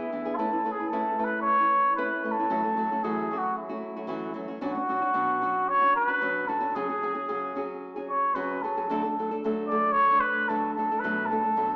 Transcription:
Already playing: nylon-string guitar E3 B3 D4 G#4, muted trumpet E4
0.12 nylon-string guitar E3 B3 D4 G#4
0.25 nylon-string guitar B3 D4 G#4
0.36 nylon-string guitar A3 C#4 E4 B4, muted trumpet A4
0.52 nylon-string guitar C#4 E4 B4
0.65 nylon-string guitar A3 C#4 E4 B4
0.71 muted trumpet G#4
0.80 nylon-string guitar C#4 E4 B4
0.88 muted trumpet A4
0.92 nylon-string guitar A3 C#4 E4 B4
1.19 nylon-string guitar A3 C#4 E4 B4
1.24 muted trumpet B4
1.42 muted trumpet C#5
1.58 nylon-string guitar C#4 E4 B4
1.96 nylon-string guitar A3 C#4 E4 B4, muted trumpet B4
2.24 nylon-string guitar A3 C#4 E4 B4
2.32 muted trumpet A4
2.39 nylon-string guitar C#4 E4 B4
2.50 nylon-string guitar F#2 E3 F#3 A3 C#4 F#4
2.63 nylon-string guitar F#3 A3 C#4 F#4
2.77 nylon-string guitar F#3 A3 C#4 F#4
2.92 nylon-string guitar F#3 A3 C#4 F#4
3.03 nylon-string guitar F#2 E3 F#3 A3 C#4 F#4, muted trumpet G#4
3.31 nylon-string guitar F#3 A3 C#4 F#4
3.38 muted trumpet F#4
3.58 muted trumpet E4
3.69 nylon-string guitar F#3 A3 C#4 F#4
3.96 nylon-string guitar F#3 A3 C#4 F#4
4.07 nylon-string guitar F#2 E3 F#3 A3 C#4 F#4
4.34 nylon-string guitar F#3 A3 C#4 F#4
4.48 nylon-string guitar F#3 A3 C#4 F#4
4.61 nylon-string guitar B2 F#3 C#4 D4 F#4
4.65 muted trumpet F#4
4.74 nylon-string guitar C#4 D4 F#4
4.88 nylon-string guitar F#3 C#4 D4 F#4
5.02 nylon-string guitar C#4 D4 F#4
5.14 nylon-string guitar B2 F#3 C#4 D4 F#4
5.42 nylon-string guitar F#3 C#4 D4 F#4
5.69 muted trumpet C#5
5.81 nylon-string guitar C#4 D4 F#4
5.96 muted trumpet B4
6.08 nylon-string guitar C#4 D4 F#4
6.21 nylon-string guitar B2 F#3 C#4 D4 F#4
6.48 nylon-string guitar F#3 C#4 D4 F#4, muted trumpet A4
6.60 nylon-string guitar C#4 D4 F#4
6.75 nylon-string guitar F#2 C#3 F#3 C#4 F#4 G#4, muted trumpet G#4
6.89 nylon-string guitar F#3 C#4 F#4 G#4
7.01 nylon-string guitar F#3 C#4 F#4 G#4
7.15 nylon-string guitar F#3 C#4 F#4 G#4
7.28 nylon-string guitar F#2 C#3 F#3 C#4 F#4 G#4
7.55 nylon-string guitar F#3 C#4 F#4 G#4
7.96 nylon-string guitar F#3 C#4 F#4 G#4
8.09 muted trumpet C#5
8.34 nylon-string guitar F#2 C#3 F#3 C#4 F#4 G#4, muted trumpet B4
8.62 nylon-string guitar F#3 C#4 F#4 G#4, muted trumpet A4
8.77 nylon-string guitar F#3 C#4 F#4 G#4
8.90 nylon-string guitar D3 F#3 A3 D4 A4
9.04 nylon-string guitar A3 D4 A4
9.19 nylon-string guitar F#3 A3 D4 A4
9.31 nylon-string guitar A3 D4 A4
9.44 nylon-string guitar D3 F#3 A3 D4 A4
9.67 nylon-string guitar F#3, muted trumpet D5
9.71 nylon-string guitar A3 D4 A4
9.92 muted trumpet C#5
10.11 nylon-string guitar A3 D4 A4
10.20 muted trumpet B4
10.48 nylon-string guitar D3 F#3 A3 D4 A4, muted trumpet A4
10.73 muted trumpet A4
10.77 nylon-string guitar F#3 A3 D4 A4
10.91 nylon-string guitar A3 D4 A4
10.99 muted trumpet B4
11.04 nylon-string guitar B2 F#3 A3 D4 A4
11.26 muted trumpet A4
11.30 nylon-string guitar F#3 A3 D4 A4
11.43 nylon-string guitar A3 D4 A4
11.56 nylon-string guitar B2 F#3 A3 D4 A4

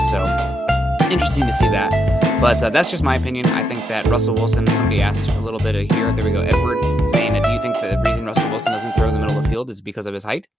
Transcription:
Already playing: fingered electric bass C2, reed electric piano A3 D4 F4 A4, clean electric guitar A5
0.08 closed hi-hat
0.19 clean electric guitar F5
0.25 snare, closed hi-hat
0.38 closed hi-hat
0.69 fingered electric bass C2, clean electric guitar F5, closed hi-hat
0.99 clean electric guitar D3 D4 F4 A4 G5, snare, closed hi-hat
1.16 fingered electric bass D2
1.22 clean electric guitar F5
1.29 fingered electric bass C2, open hi-hat
1.42 clean electric guitar G5
1.60 fingered electric bass A1, reed electric piano A3 C4 E4 A4, clean electric guitar A5, kick, closed hi-hat
1.90 fingered electric bass G1, clean electric guitar E5, closed hi-hat
2.08 kick
2.22 clean electric guitar A3 C4 E4 A4, snare, closed hi-hat
2.39 fingered electric bass D2, closed hi-hat
2.53 closed hi-hat
2.83 closed hi-hat
3.00 fingered electric bass E2
3.14 closed hi-hat
3.44 clean electric guitar A3 C4 E4 A4, snare, closed hi-hat
3.75 open hi-hat
4.04 fingered electric bass A2, reed electric piano A3 C4 E4 A4, kick, closed hi-hat
4.37 fingered electric bass A2, closed hi-hat
4.53 kick
4.67 clean electric guitar A3 C4 E4 A4, snare, closed hi-hat
4.84 fingered electric bass G1
4.98 kick, closed hi-hat
5.15 snare, closed hi-hat
5.28 kick, closed hi-hat
5.59 fingered electric bass G1, closed hi-hat
5.90 clean electric guitar A3 C4 E4 A4, snare, closed hi-hat
6.07 fingered electric bass A1
6.21 fingered electric bass F1, reed electric piano A3 C4 E4 A4, closed hi-hat
6.50 fingered electric bass E1, reed electric piano B3 D4 F4 G#4, clean electric guitar B4, kick, closed hi-hat
6.82 fingered electric bass D2, closed hi-hat
6.99 kick
7.13 clean electric guitar E3 D4 F4 G#4 D5, snare, closed hi-hat
7.30 fingered electric bass G#1, closed hi-hat
7.44 clean electric guitar E5, closed hi-hat
7.74 closed hi-hat
7.91 fingered electric bass B1
8.05 clean electric guitar E5, closed hi-hat
8.35 clean electric guitar E3 D4 F4 G#4 G5, snare, closed hi-hat
8.67 clean electric guitar G5, open hi-hat
8.95 fingered electric bass D2, reed electric piano A3 D4 F4 A4, kick, closed hi-hat
9.28 fingered electric bass D3, closed hi-hat
9.45 kick

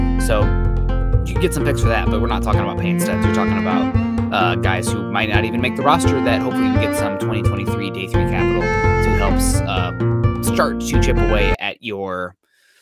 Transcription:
Already playing: upright bass F1, kora F3 A#3 D5, cello C4
0.06 djembe slap
0.19 kora C5
0.30 djembe slap, djembe tone
0.41 upright bass F1, kora F4 A4, djembe bass
0.65 djembe tone
0.77 djembe slap
0.89 kora C4, djembe slap
1.01 djembe tone
1.12 upright bass A#1, djembe bass
1.36 kora A#4, djembe slap, djembe tone
1.59 kora A#2, djembe slap
1.72 djembe slap, djembe tone
1.83 upright bass A#1, kora D5, djembe slap, djembe bass
2.06 kora A#3, djembe slap, djembe tone
2.18 djembe bass
2.30 djembe slap
2.42 djembe slap
2.53 kora F3, djembe slap, djembe bass
2.77 cello F3, djembe tone
3.01 cello A3, kora C5
3.13 djembe slap, djembe tone
3.23 kora F4 A4, djembe bass
3.36 djembe slap
3.48 djembe slap, djembe tone
3.59 djembe slap
3.71 kora C4, cello C4
3.83 djembe tone
3.94 cello A#3, djembe slap, djembe bass
4.18 djembe slap, djembe tone
4.30 djembe slap
4.40 kora A#2
4.52 djembe tone
4.64 kora D5, djembe bass
4.77 djembe slap
4.87 kora A#3, djembe tone
5.23 djembe tone
5.33 kora F3, djembe slap, djembe bass
5.52 cello A#3
5.59 cello A3, djembe tone
5.81 cello C4, kora C5
5.94 djembe slap, djembe tone
6.04 kora F4 A4, djembe bass
6.17 djembe slap
6.29 djembe slap, djembe tone
6.41 djembe slap
6.51 kora C4, cello C4
6.63 djembe tone
6.74 cello D4, djembe slap, djembe bass
6.98 kora A#4, djembe tone
7.10 djembe slap
7.21 kora A#2
7.33 djembe tone
7.44 kora D5, djembe bass
7.57 djembe slap
7.67 kora A#3, djembe tone
8.14 upright bass F1, kora F3, djembe slap, djembe bass
8.37 cello F4, djembe tone
8.60 cello A4, kora C5
8.73 djembe slap, djembe tone
8.84 upright bass F1, kora F4 A4, djembe bass
8.97 djembe slap
9.07 djembe slap, djembe tone
9.19 djembe slap
9.29 cello C4, kora C4
9.43 djembe tone
9.53 upright bass A#1, cello D4, djembe slap, djembe bass
9.77 kora A#4, djembe slap, djembe tone
9.88 djembe slap
10.00 kora A#2
10.11 djembe tone
10.24 upright bass A#1, kora D5, djembe bass
10.35 djembe slap
10.47 kora A#3, djembe tone
10.93 upright bass F1, kora F3, djembe slap, djembe bass
11.06 djembe slap
11.16 cello F4, kora F5, djembe tone
11.28 kora G5, djembe slap
11.40 cello A4, kora F5
11.51 kora D#5, djembe slap, djembe tone

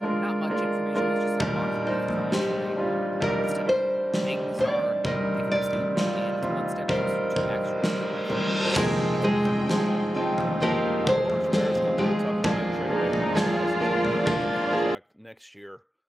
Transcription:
Already playing: grand piano F2 F3 G#3 D4 F4 A#4, nylon-string guitar A#4
0.03 grand piano G#3 D4 F4 A#4
0.50 grand piano G#3 D4 F4 A#4
0.95 grand piano G#3 D4 F4 A#4
1.40 grand piano D#2 A#2 G3 D4 D#4 A#4, kick, floor tom
1.85 grand piano G3 D#4 C5 D5, nylon-string guitar D#4
2.08 floor tom
2.30 grand piano G3 D4 D#4 C5, nylon-string guitar G4, snare
2.76 grand piano G3 D4 D#4 F4
3.20 grand piano G3 D4 D#4 A#4, nylon-string guitar A#4, kick, floor tom
3.66 grand piano G3 D4 D#4 C5, nylon-string guitar C5
4.12 grand piano G3 D4 D#4 G4, snare
4.58 grand piano G3 D4 D#4 C5, nylon-string guitar D5, floor tom
5.04 grand piano C2 G2 G3 C4 D#4 A#4, nylon-string guitar D#5, kick, floor tom
5.50 grand piano G3 C4 D#4 A#4, nylon-string guitar D5
5.73 floor tom
5.95 grand piano G3 C4 D#4 F4, snare
6.42 grand piano G3 C4 D#4 F4, floor tom
6.88 grand piano G3 C4 D#4 A#4, nylon-string guitar C5, kick, floor tom, reverse cymbal
7.34 grand piano G3 C4 D#4 A#4, kick
7.82 grand piano G3 C4 D#4 A#4, snare
8.29 grand piano G3 C4 D#4 A#4, floor tom
8.76 steel-string acoustic guitar F2 C3 D#3 G#3 C4 F4, string section F2 F3 G#3 D#4 G5, grand piano F2 C3 F3 C4 D#4 G#4, nylon-string guitar A#3 A#4, kick, floor tom, crash
9.22 grand piano F3 C4 D#4 G#4, nylon-string guitar G#3 G#4
9.45 floor tom
9.68 steel-string acoustic guitar D#3 G#3 C4 F4, grand piano F3 C4 D#4 G#4, snare
10.15 steel-string acoustic guitar D#3 G#3 C4 F4, grand piano F3 C4 D#4 G5
10.38 floor tom
10.60 steel-string acoustic guitar D#3 G#3 C4 F4, grand piano F3 C4 D#4 G4, nylon-string guitar A#3 A#4, string section F4
11.07 grand piano F3 C4 D#4 G#4, nylon-string guitar C4 C5, kick
11.30 floor tom
11.52 steel-string acoustic guitar D#3 G#3 C4 F4, grand piano F3 C4 D#4 G#4, nylon-string guitar C4 C5, snare
11.75 floor tom
11.98 steel-string acoustic guitar D#3 G#3 C4 F4, grand piano F3 C4 D#4 G#4, nylon-string guitar G#3 G#4, floor tom
12.44 steel-string acoustic guitar F2 G#3 A#3 F4, grand piano F2 F3 A#3 D4 G#4, string section C4 D5, kick, floor tom
12.89 grand piano F3 A#3 G#4 D5, cello section D#4
13.13 floor tom
13.35 grand piano F3 A#3 D4 G#4, steel-string acoustic guitar G#3 A#3 D4 F4, cello section F4, snare
13.80 grand piano F3 A#3 D4 A#4, steel-string acoustic guitar G#3 A#3 D4 F4
14.05 floor tom
14.25 grand piano F3 A#3 D4 F4, steel-string acoustic guitar G#3 A#3 D4 F4, cello section D4, kick
14.49 cello section F4
14.71 grand piano F3 A#3 D4 G#4

